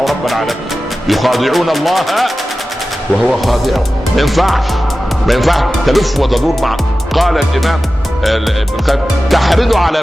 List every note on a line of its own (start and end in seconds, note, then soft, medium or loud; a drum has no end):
0.00 1.72 F3 medium
0.00 1.72 E5 medium
0.00 riser medium
0.07 0.69 D2 loud
0.07 0.17 D3 medium
0.07 0.18 F3 medium
0.07 0.68 A3 medium
0.07 0.18 A3 medium
0.07 0.18 C4 medium
0.07 0.68 D4 medium
0.07 0.68 E4 medium
0.07 0.18 E4 medium
0.07 0.68 F4 medium
0.07 0.24 A4 medium
0.07 0.68 C5 medium
0.07 2.99 D5 medium
0.07 0.24 A5 loud
0.07 1.74 C6 medium
0.07 kick loud
0.07 clap medium
0.07 closed hi-hat medium
0.29 clap medium
0.29 closed hi-hat medium
0.39 0.68 D3 medium
0.39 0.68 F3 medium
0.39 0.68 A3 medium
0.39 0.69 C4 medium
0.39 0.69 E4 medium
0.39 0.56 A4 medium
0.39 0.56 A5 medium
0.50 kick medium
0.50 clap medium
0.50 closed hi-hat medium
0.70 1.74 D2 medium
0.70 1.00 D3 medium
0.70 1.00 F3 medium
0.70 1.73 A3 medium
0.70 1.00 A3 medium
0.70 1.00 C4 medium
0.70 1.73 D4 medium
0.70 1.73 E4 medium
0.70 1.01 E4 loud
0.70 1.73 F4 medium
0.70 0.87 B4 medium
0.70 1.73 D5 medium
0.70 0.87 B5 medium
0.70 clap medium
0.70 closed hi-hat medium
0.91 kick loud
0.91 clap medium
0.91 closed hi-hat medium
1.02 1.11 D3 medium
1.02 1.11 F3 medium
1.02 1.12 A3 medium
1.02 1.12 C4 medium
1.02 1.12 E4 loud
1.12 clap medium
1.12 closed hi-hat medium
1.23 1.52 D3 medium
1.23 1.52 F3 medium
1.23 1.52 A3 medium
1.23 1.52 C4 medium
1.23 1.53 E4 medium
1.33 1.50 B4 medium
1.33 1.50 B5 medium
1.33 kick loud
1.33 clap medium
1.33 closed hi-hat medium
1.53 1.64 D3 medium
1.53 1.64 F3 medium
1.53 1.65 A3 medium
1.53 1.65 C4 medium
1.53 1.65 E4 medium
1.53 clap medium
1.53 closed hi-hat medium
1.74 2.37 C2 medium
1.74 1.85 D3 medium
1.74 1.85 G3 medium
1.74 1.86 B3 medium
1.74 2.36 B3 medium
1.74 1.86 C4 medium
1.74 2.36 D4 medium
1.74 3.00 E4 medium
1.74 2.36 E4 medium
1.74 1.86 E4 medium
1.74 2.36 G4 medium
1.74 2.36 C5 medium
1.74 3.00 B5 medium
1.74 kick loud
1.74 clap medium
1.74 closed hi-hat medium
1.87 clap medium
1.96 2.13 C5 medium
1.96 2.13 C6 medium
1.96 clap medium
1.96 closed hi-hat medium
2.07 2.36 D3 medium
2.07 2.36 G3 medium
2.07 2.36 B3 medium
2.07 2.36 C4 medium
2.07 2.37 E4 loud
2.07 clap medium
2.17 kick loud
2.17 clap loud
2.17 closed hi-hat medium
2.29 2.45 C5 medium
2.29 2.45 C6 medium
2.29 clap medium
2.38 2.79 C2 medium
2.38 2.68 D3 medium
2.38 2.68 G3 medium
2.38 2.78 B3 medium
2.38 2.68 B3 medium
2.38 2.68 C4 medium
2.38 2.79 D4 medium
2.38 2.78 E4 medium
2.38 2.69 E4 loud
2.38 2.78 G4 medium
2.38 2.78 D5 medium
2.38 clap loud
2.38 closed hi-hat medium
2.50 clap medium
2.59 2.71 D5 medium
2.59 2.71 D6 medium
2.59 kick loud
2.59 clap loud
2.59 closed hi-hat medium
2.70 2.79 D3 loud
2.70 2.79 G3 medium
2.70 2.80 B3 medium
2.70 2.80 C4 medium
2.70 2.80 E4 loud
2.70 clap medium
2.80 3.01 C2 loud
2.80 3.01 B3 medium
2.80 3.01 D4 medium
2.80 3.01 E4 medium
2.80 3.01 G4 medium
2.80 3.01 D5 medium
2.80 clap loud
2.80 closed hi-hat medium
2.92 clap medium
3.43 4.04 A1 medium
3.43 4.04 A3 medium
3.43 4.04 C4 medium
3.43 4.04 E4 medium
3.43 3.60 G4 medium
3.43 4.04 G4 medium
3.43 4.04 B4 medium
3.43 3.60 G5 loud
3.43 4.04 B5 medium
3.43 kick loud
3.43 closed hi-hat medium
3.43 crash loud
3.43 impact medium
3.65 closed hi-hat medium
3.76 3.91 G4 medium
3.76 3.91 G5 medium
3.76 kick loud
3.85 closed hi-hat medium
4.06 5.09 A1 medium
4.06 5.09 A3 medium
4.06 5.09 C4 medium
4.06 5.09 E4 medium
4.06 5.09 G4 medium
4.06 4.23 A4 medium
4.06 5.09 C5 loud
4.06 4.23 A5 medium
4.06 5.09 C6 loud
4.06 closed hi-hat medium
4.27 snare loud
4.27 closed hi-hat medium
4.48 kick loud
4.48 closed hi-hat medium
4.69 4.86 A4 medium
4.69 4.86 A5 medium
4.69 kick medium
4.69 closed hi-hat medium
4.90 closed hi-hat medium
5.11 5.72 F1 loud
5.11 5.72 A3 medium
5.11 5.72 C4 medium
5.11 5.72 E4 medium
5.11 5.72 F4 medium
5.11 5.72 C5 medium
5.11 5.72 C6 medium
5.11 kick loud
5.11 closed hi-hat medium
5.32 5.49 C5 medium
5.32 5.49 C6 medium
5.32 closed hi-hat medium
5.43 kick loud
5.53 closed hi-hat medium
5.64 5.80 C5 medium
5.64 5.80 C6 medium
5.74 6.80 F1 loud
5.74 6.77 A3 medium
5.74 6.77 C4 medium
5.74 6.77 E4 medium
5.74 6.77 F4 medium
5.74 6.77 D5 medium
5.74 6.77 D6 loud
5.74 closed hi-hat medium
5.95 6.06 C5 medium
5.95 6.06 C6 medium
5.95 snare loud
5.95 closed hi-hat medium
6.16 kick loud
6.16 closed hi-hat medium
6.37 closed hi-hat medium
6.48 6.64 E4 medium
6.48 6.64 E5 loud
6.58 closed hi-hat medium
6.79 7.40 D2 loud
6.79 7.40 A3 medium
6.79 7.40 D4 medium
6.79 7.40 E4 medium
6.79 7.40 F4 medium
6.79 6.95 A4 medium
6.79 7.40 C5 medium
6.79 6.95 A5 loud
6.79 7.40 C6 medium
6.79 kick loud
6.79 closed hi-hat medium
7.00 closed hi-hat medium
7.11 7.27 A4 medium
7.11 7.27 A5 medium
7.11 kick loud
7.21 closed hi-hat medium
7.42 8.48 D2 medium
7.42 8.45 A3 medium
7.42 8.45 D4 medium
7.42 8.45 E4 medium
7.42 8.45 F4 medium
7.42 7.58 B4 medium
7.42 8.45 D5 loud
7.42 7.58 B5 medium
7.42 8.45 D6 loud
7.42 closed hi-hat medium
7.63 snare loud
7.63 closed hi-hat medium
7.84 kick loud
7.84 closed hi-hat medium
8.05 8.21 B4 medium
8.05 8.21 B5 medium
8.05 kick medium
8.05 closed hi-hat medium
8.26 closed hi-hat medium
8.47 9.08 C2 loud
8.47 9.08 B3 medium
8.47 9.08 D4 medium
8.47 9.08 E4 medium
8.47 9.08 G4 medium
8.47 9.08 C5 medium
8.47 9.07 C6 medium
8.47 kick loud
8.47 closed hi-hat medium
8.68 8.84 C5 medium
8.68 8.84 C6 medium
8.68 closed hi-hat medium
8.79 kick loud
8.89 closed hi-hat medium
9.00 9.16 C5 medium
9.00 9.16 C6 medium
9.10 9.50 C2 medium
9.10 9.50 B3 medium
9.10 9.50 D4 medium
9.10 9.50 E4 medium
9.10 9.50 G4 medium
9.10 9.50 D5 medium
9.10 9.50 D6 loud
9.10 closed hi-hat medium
9.31 9.42 D5 medium
9.31 9.42 D6 medium
9.31 snare loud
9.31 closed hi-hat medium
9.52 9.88 C2 loud
9.52 9.88 B3 medium
9.52 9.88 D4 medium
9.52 9.88 E4 medium
9.52 9.88 G4 medium
9.52 9.88 D5 loud
9.52 9.88 D6 loud
9.52 kick loud
9.52 closed hi-hat medium
9.73 closed hi-hat medium
9.84 9.88 B4 medium
9.84 9.88 B5 loud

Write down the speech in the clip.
رب العالمين. يخادعون الله وهو خادعهم. ما ينفعش ما ينفعش. تلف وتدور مع قال الإمام ابن القيم تحرد على